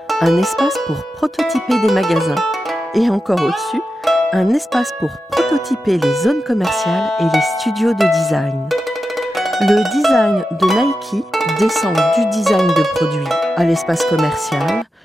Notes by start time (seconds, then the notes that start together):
Already playing: E3
0.09 A4
0.26 B4
0.43 A4
0.58 C#5
0.75 B4
1.39 E4
1.55 F#4
1.71 A4
1.88 B4
2.03 A4
2.16 C#5
2.20 B4
2.37 A4
2.54 F#4
2.65 E3 E4
3.37 F#4
3.58 A4
4.04 E3 E5
4.72 C#5
5.32 C#5
5.37 B2 B4
6.02 B4
6.64 A3 A5
7.34 F#5
8.01 E5
8.71 B4
8.78 B4
8.87 B4
8.96 B4
9.03 B4
9.10 B4
9.17 B4
9.22 B4
9.35 F#3 F#5
9.45 F#5
9.53 F#5
9.61 F#5
9.68 F#5
9.77 F#5
9.85 F#5
9.91 F#5
10.04 E5
10.41 C#5
10.62 C#6
10.69 B2 B5
11.34 A4
11.41 A4
11.49 A4
11.56 A4
11.62 A4
11.69 A4
11.76 A4
11.83 A4
11.95 E3 E5
12.46 C#5
12.53 C#5
12.59 C#5
12.69 C#5
12.76 C#5
12.84 C#5
12.96 B4
13.26 E3
13.31 E5
13.42 B3
13.60 E4
13.76 F#4
13.93 B4
14.00 B4
14.19 A4
14.52 F#4
14.60 E3
14.68 E4